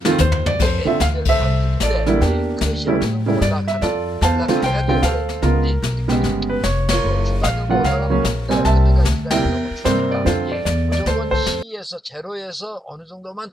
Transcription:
Already playing: upright bass F2
0.05 grand piano D#3 A3 C4 F4, snare
0.18 upright bass D#2, grand piano C5, hi-hat pedal, high tom
0.32 floor tom
0.46 grand piano D5, floor tom
0.59 upright bass F2, grand piano A4 C5, brush sweep, kick, snare, crash
0.85 grand piano D3 A3 C4 F4 E5, muted upright bass stroke
1.00 upright bass D2, grand piano F5, kick, snare, hi-hat pedal
1.25 grand piano E5, kick, crash
1.30 grand piano A4 C5
1.40 upright bass C2, brush sweep
1.80 upright bass A1, grand piano D5, kick, snare, hi-hat pedal
1.84 grand piano A4
2.06 grand piano D3 G3 A#3 E4, snare
2.21 upright bass E2, grand piano A#3 D4 G4, brush sweep, kick, snare
2.61 upright bass D2, kick, snare, hi-hat pedal
2.87 grand piano C#3 G3 A3 E4
3.01 upright bass A2, brush sweep, kick, snare
3.26 grand piano C#3 G3 A3 E4
3.41 upright bass G2, grand piano D5, kick, snare, hi-hat pedal
3.68 grand piano E5, snare
3.81 upright bass F2, grand piano F4 A4 D5, brush sweep, kick, snare
4.21 upright bass E2, grand piano C5 F5 A5, kick, snare, hi-hat pedal
4.48 grand piano D3 A3 C4 F4, muted upright bass stroke, snare
4.62 upright bass C2, grand piano G5, brush sweep, kick, snare
4.66 grand piano C5
4.88 grand piano D3 A3 C4 F4 G5
5.02 upright bass D2, grand piano A4 C5 F5, kick, snare, hi-hat pedal
5.29 snare
5.42 upright bass C#2, grand piano C#3 G#3 B3 F4 A#4, brush sweep, kick, snare
5.82 upright bass B1, kick, snare, hi-hat pedal
6.08 grand piano C#3 G#3 B3 G4, snare
6.23 upright bass G1, brush sweep, kick, snare
6.50 grand piano B4
6.63 upright bass F1, grand piano C#5, kick, snare, hi-hat pedal
6.88 grand piano A#4 C#5, snare, ride
6.93 grand piano F4
7.04 upright bass F#1, brush sweep
7.43 upright bass A#1, grand piano F5, kick, snare, hi-hat pedal
7.69 grand piano C#3 F#3 A#3 F4 F#5
7.84 upright bass C#2, grand piano A#4 C#5 F5, brush sweep, kick, snare
8.10 grand piano C#3 F#3 A#3 C#4
8.24 upright bass A#1, kick, snare, hi-hat pedal
8.49 grand piano C3 G3 A#3 C4 G#5, snare
8.65 upright bass C2, grand piano E5 A5, brush sweep, kick, snare
9.04 upright bass D2, kick, snare, hi-hat pedal
9.30 grand piano C3 G3 A#3 E4 A#4 E5 G5, snare, ride
9.45 upright bass E2, brush sweep
9.70 muted upright bass stroke
9.85 upright bass G2, grand piano C3 G3 A#3 C4 C5, kick, snare, hi-hat pedal
10.11 grand piano D5
10.25 upright bass F2, grand piano D3 A3 C4 F4 A4 C5, brush sweep, kick, snare
10.52 grand piano D5
10.65 upright bass E2, grand piano D5, kick, snare, hi-hat pedal
10.92 grand piano D5, snare
11.05 upright bass D2, grand piano A4 C5, brush sweep, kick, snare
11.31 grand piano A4 C5, kick
11.46 upright bass F2, kick, snare, hi-hat pedal

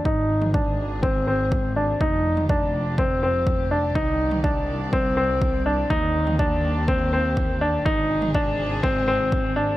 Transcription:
Already playing: string section D#3
0.04 double bass section G#1, string section C3 G#3 C4 G#4, grand piano D#4, kick
0.42 mid tom
0.54 grand piano D4, kick
1.03 grand piano C4, kick
1.27 grand piano C4
1.52 kick
1.76 grand piano D4
2.00 double bass section F1, string section G3 G#3 F4 G4, grand piano D#4, kick
2.37 mid tom
2.49 grand piano D4, kick
2.98 grand piano C4, kick
3.23 grand piano C4
3.47 kick
3.71 grand piano D4
3.94 double bass section C2, string section D#3 G3 C4 D5, grand piano D#4, kick
4.31 mid tom
4.44 grand piano D4, kick
4.93 grand piano C4, kick
5.17 grand piano C4
5.42 kick
5.66 grand piano D4
5.89 double bass section D#2, string section G3 A#3 G4, grand piano D#4, kick
6.27 mid tom
6.39 grand piano D4, kick
6.88 grand piano C4, kick
7.13 grand piano C4
7.37 kick
7.61 grand piano D4
7.85 double bass section G#1, string section C3 G#3 C4 G#4, grand piano D#4, kick
8.22 mid tom
8.35 grand piano D4, kick
8.83 grand piano C4, kick
9.08 grand piano C4
9.32 kick
9.56 grand piano D4

